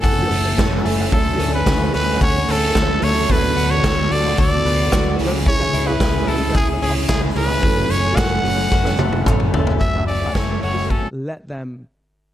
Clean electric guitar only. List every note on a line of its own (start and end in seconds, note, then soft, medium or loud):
0.00 1.13 F#2 medium
0.00 0.57 C#4 medium
0.00 1.66 F#4 medium
0.31 0.84 A3 medium
0.58 1.39 C#4 medium
0.85 2.48 A3 medium
1.12 3.28 D3 medium
1.40 1.93 C#4 medium
1.67 2.21 F#4 medium
1.94 2.74 C#4 medium
2.21 3.35 F#4 medium
2.49 3.02 A3 medium
2.75 3.35 C#4 medium
3.03 3.35 A3 medium
3.30 5.20 D3 medium
3.57 4.10 F#4 medium
3.83 4.37 A4 medium
4.11 4.91 F#4 medium
4.38 5.25 A4 medium
4.66 5.25 B3 medium
4.93 5.25 F#4 medium
5.20 5.46 C#3 medium
5.47 7.64 C#3 medium
5.74 6.27 E4 medium
6.01 6.54 G#4 medium
6.27 7.08 E4 medium
6.55 7.69 G#4 medium
6.82 7.35 C#4 medium
7.08 7.90 E4 medium
7.36 7.90 C#4 medium
7.62 9.79 F#2 medium
7.90 8.44 C#4 medium
8.17 8.72 F#4 medium
8.44 9.26 C#4 medium
8.72 10.64 F#4 medium
9.00 9.54 A3 medium
9.27 10.09 C#4 medium
9.54 10.36 A3 medium
9.81 11.11 F#2 medium
10.09 10.90 C#4 medium
10.36 11.11 A3 medium
10.64 11.11 F#4 medium
10.91 11.11 C#4 medium